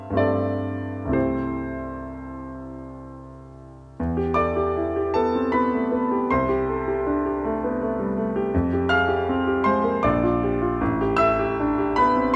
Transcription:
0.00 0.10 G2 soft
0.00 0.10 A3 soft
0.00 0.11 C4 soft
0.00 0.13 G4 soft
0.00 0.13 A4 soft
0.00 0.17 E5 medium
0.00 1.17 F5 medium
0.10 1.08 G2 soft
0.10 1.06 A3 soft
0.10 1.07 C4 soft
0.15 1.10 G4 soft
0.15 1.12 A4 soft
0.15 1.14 D5 medium
1.06 3.90 C2 soft
1.06 3.91 A3 soft
1.06 3.92 C4 soft
1.11 3.92 E4 soft
1.11 3.93 G4 soft
1.11 3.55 C5 soft
4.00 6.27 E2 soft
4.17 4.49 G4 soft
4.34 4.56 A4 soft
4.34 5.11 D5 soft
4.34 5.14 D6 medium
4.56 4.88 G4 soft
4.76 5.08 E4 soft
4.96 5.27 G4 soft
5.14 5.46 B3 soft
5.14 5.51 A4 soft
5.14 5.53 A5 medium
5.35 5.54 C4 soft
5.52 5.84 B3 soft
5.52 6.26 B4 soft
5.52 6.29 B5 medium
5.73 5.92 A3 soft
5.91 6.22 B3 soft
6.11 6.30 G4 soft
6.30 8.50 C2 soft
6.30 8.13 C5 soft
6.30 8.17 C6 medium
6.49 6.79 G4 soft
6.69 6.87 A4 soft
6.88 7.17 G4 soft
7.06 7.36 D4 soft
7.26 7.55 G4 soft
7.44 7.73 A3 soft
7.64 7.81 B3 soft
7.82 8.10 A3 soft
7.99 8.17 G3 soft
8.17 8.46 A3 soft
8.36 8.54 G4 soft
8.54 10.01 F2 soft
8.73 9.03 G4 soft
8.89 9.10 G#4 soft
8.89 9.62 F5 medium
8.89 9.66 F6 medium
9.08 9.39 G4 soft
9.29 9.59 C4 soft
9.47 9.77 G4 soft
9.64 9.96 G#3 soft
9.64 10.01 C5 medium
9.64 10.03 C6 medium
9.84 10.04 A#3 soft
10.03 10.78 A#1 medium
10.03 10.77 D5 soft
10.03 10.80 D6 medium
10.23 10.54 F4 soft
10.43 10.62 G4 soft
10.61 10.81 F4 soft
10.81 12.36 A1 medium
11.01 11.31 G4 soft
11.17 11.38 A4 soft
11.17 11.92 E5 medium
11.17 11.95 E6 medium
11.39 11.70 G4 soft
11.60 11.90 D4 soft
11.78 12.08 G4 soft
11.96 12.27 B3 soft
11.96 12.32 B4 medium
11.96 12.34 B5 medium
12.16 12.34 C4 soft

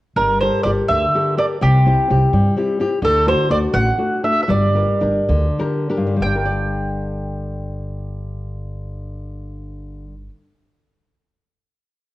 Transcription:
0.16 0.48 G1 medium
0.16 0.64 G3 soft
0.16 0.40 A#4 medium
0.41 0.65 G4 soft
0.41 0.65 A4 soft
0.41 0.66 A#4 soft
0.41 0.63 C5 medium
0.63 0.80 G1 medium
0.63 1.05 G4 soft
0.63 1.05 A4 soft
0.63 1.05 A#4 soft
0.63 0.70 D5 medium
0.88 1.05 D2 medium
0.88 1.37 D3 medium
0.88 1.34 E5 medium
1.15 1.36 G4 soft
1.15 1.37 A4 soft
1.15 1.38 A#4 soft
1.37 1.56 G4 soft
1.37 1.56 A4 soft
1.37 1.57 A#4 soft
1.37 1.45 D5 medium
1.61 1.93 C2 medium
1.61 2.08 C3 medium
1.61 2.53 G4 medium
1.86 2.09 C4 soft
1.86 2.09 E4 soft
1.86 2.09 G4 soft
2.10 2.25 C2 medium
2.10 2.47 C4 soft
2.10 2.48 E4 soft
2.10 2.48 G4 soft
2.33 2.48 G2 medium
2.33 2.78 G3 soft
2.56 2.78 C4 soft
2.56 2.79 E4 soft
2.56 2.79 G4 soft
2.79 2.97 C4 soft
2.79 2.98 E4 soft
2.79 2.98 G4 medium
3.02 3.33 D2 medium
3.02 3.48 D3 medium
3.02 3.26 A4 medium
3.26 3.48 A3 soft
3.26 3.49 D4 soft
3.26 3.49 F#4 soft
3.26 3.49 C5 medium
3.49 3.66 D2 medium
3.49 3.72 A3 soft
3.49 3.89 D4 soft
3.49 3.89 F#4 soft
3.49 3.57 D5 medium
3.73 3.90 A1 medium
3.73 3.97 A3 soft
3.73 4.24 F#5 medium
3.98 4.22 A3 soft
3.98 4.22 D4 soft
3.98 4.23 F#4 soft
4.23 4.43 A3 soft
4.23 4.43 D4 soft
4.23 4.44 F#4 soft
4.23 4.42 E5 medium
4.43 4.49 E5 soft
4.48 4.83 G1 medium
4.48 5.00 G3 medium
4.48 5.56 D5 medium
4.74 5.00 D4 soft
4.74 4.99 G4 soft
4.74 5.00 A#4 soft
5.01 5.20 G1 medium
5.01 5.47 D4 soft
5.01 5.47 G4 soft
5.01 5.47 A#4 soft
5.29 5.49 D2 medium
5.29 5.87 D3 medium
5.59 5.89 D4 soft
5.59 5.89 G4 soft
5.59 5.89 A#4 medium
5.90 6.14 D4 soft
5.90 6.15 G4 soft
5.90 6.15 A#4 soft
5.97 10.04 G2 soft
6.07 10.13 D3 soft
6.17 10.27 G1 medium
6.17 10.23 G3 soft
6.22 10.33 D4 soft
6.22 10.29 G5 medium
6.36 6.45 A#4 soft
6.45 10.52 D5 soft

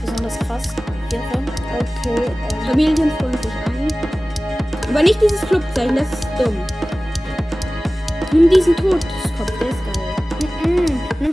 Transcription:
0.00 11.27 C#4 medium
0.00 11.27 G#4 medium
0.00 11.27 D#5 medium
0.00 0.13 G#5 medium
0.08 3.84 A#5 medium
0.08 low bongo medium
0.18 0.35 G#1 loud
0.18 closed hi-hat medium
0.41 kick loud
0.64 0.82 G#1 loud
0.64 closed hi-hat medium
0.78 low bongo medium
0.87 kick loud
1.11 1.28 G#1 medium
1.11 closed hi-hat medium
1.34 kick loud
1.47 low bongo medium
1.57 1.75 G#1 medium
1.57 closed hi-hat medium
1.80 kick loud
2.04 2.21 G#1 loud
2.04 closed hi-hat medium
2.17 low bongo medium
2.27 kick loud
2.50 2.68 G#1 loud
2.50 closed hi-hat medium
2.73 kick loud
2.87 low bongo medium
2.97 3.14 G#1 medium
2.97 closed hi-hat medium
3.20 kick loud
3.33 low bongo medium
3.43 3.61 G#1 medium
3.43 closed hi-hat medium
3.66 kick loud
3.82 7.56 G#5 medium
3.90 4.07 G#1 loud
3.90 closed hi-hat medium
4.03 low bongo medium
4.13 kick loud
4.36 4.54 G#1 loud
4.36 closed hi-hat medium
4.59 kick loud
4.73 low bongo medium
4.83 5.00 G#1 medium
4.83 cross-stick medium
4.83 closed hi-hat medium
5.06 kick loud
5.29 5.47 G#1 loud
5.29 closed hi-hat medium
5.43 low bongo medium
5.52 kick loud
5.76 5.93 G#1 loud
5.76 cross-stick medium
5.76 closed hi-hat medium
5.89 cross-stick medium
5.99 kick loud
6.12 low bongo medium
6.22 6.40 G#1 medium
6.22 closed hi-hat medium
6.46 kick loud
6.69 6.86 G#1 medium
6.69 closed hi-hat medium
6.82 low bongo medium
6.92 kick loud
7.15 7.33 G#1 medium
7.15 closed hi-hat medium
7.38 kick loud
7.52 11.27 B5 medium
7.52 low bongo medium
7.62 7.79 G#1 loud
7.62 closed hi-hat medium
7.85 kick loud
8.08 8.26 G#1 medium
8.08 closed hi-hat medium
8.22 low bongo medium
8.32 kick loud
8.55 8.72 G#1 medium
8.55 cross-stick medium
8.55 closed hi-hat medium
8.78 kick loud
8.91 low bongo medium
9.01 9.19 G#1 medium
9.01 closed hi-hat medium
9.25 kick loud
9.48 9.65 G#1 loud
9.48 cross-stick medium
9.48 closed hi-hat medium
9.61 cross-stick medium
9.61 low bongo medium
9.71 kick loud
9.94 10.12 G#1 loud
9.94 closed hi-hat medium
10.18 kick loud
10.31 low bongo medium
10.41 10.58 F#1 medium
10.41 closed hi-hat medium
10.64 kick loud
10.77 low bongo medium
10.87 11.05 G#1 medium
10.87 closed hi-hat medium
11.11 kick loud
11.11 cross-stick medium

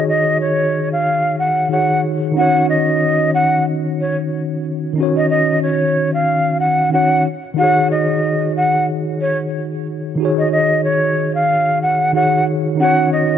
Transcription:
0.00 1.65 D#3 medium
0.00 1.67 D#4 medium
0.00 1.68 F#4 medium
0.00 1.69 G#4 medium
0.00 1.70 C#5 medium
0.08 0.38 D#5 medium
0.41 0.89 C#5 medium
0.93 1.36 F5 medium
1.39 1.68 F#5 medium
1.68 2.30 D#3 medium
1.68 2.33 D#4 soft
1.68 2.36 F#4 soft
1.68 2.37 G#4 soft
1.68 2.01 F#5 medium
1.73 2.38 C#5 medium
2.31 4.91 D#3 medium
2.31 4.92 D#4 medium
2.36 4.93 C#4 medium
2.36 4.95 F#4 medium
2.36 2.66 F#5 loud
2.41 4.96 C#5 medium
2.70 3.31 D#5 medium
3.34 3.64 F#5 medium
4.00 4.17 C#5 medium
4.93 6.87 D#3 medium
4.93 6.88 D#4 medium
4.98 6.89 C#4 medium
4.98 6.91 F#4 medium
5.03 6.92 C#5 medium
5.17 5.29 D#5 medium
5.30 5.59 D#5 medium
5.63 6.11 C#5 medium
6.14 6.58 F5 medium
6.60 6.90 F#5 medium
6.90 7.24 D#3 medium
6.90 7.25 C#4 soft
6.90 7.25 D#4 soft
6.90 7.26 F#4 soft
6.90 7.23 F#5 medium
6.95 7.26 C#5 medium
7.54 10.13 D#3 medium
7.54 10.14 D#4 medium
7.58 10.16 F#4 medium
7.58 10.17 G#4 medium
7.58 7.88 F#5 loud
7.64 10.18 C#5 medium
7.91 8.53 D#5 medium
8.57 8.86 F#5 medium
9.21 9.38 C#5 medium
10.15 12.09 D#3 medium
10.15 12.10 D#4 medium
10.20 12.11 F#4 medium
10.20 12.13 G#4 medium
10.25 12.14 C#5 medium
10.38 10.51 D#5 medium
10.52 10.81 D#5 medium
10.84 11.33 C#5 medium
11.35 11.79 F5 medium
11.82 12.12 F#5 medium
12.12 12.74 D#3 medium
12.12 12.76 D#4 medium
12.12 12.80 F#4 soft
12.12 12.80 G#4 soft
12.12 12.44 F#5 medium
12.17 12.81 C#5 medium
12.75 13.38 D#3 medium
12.75 13.38 D#4 medium
12.80 13.38 C#4 medium
12.80 13.38 F#4 medium
12.80 13.10 F#5 loud
12.85 13.38 C#5 medium
13.13 13.38 D#5 medium

